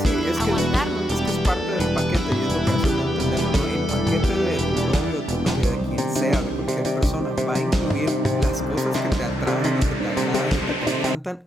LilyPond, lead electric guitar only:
\new Staff \with { instrumentName = "Lead electric guitar" } { \time 4/4 \key c \lydian \tempo 4 = 86 e'8. fis'8. g'8 a'8 b'8 e'4 | g'4 a'4 g'4 r4 | r1 | r1 | }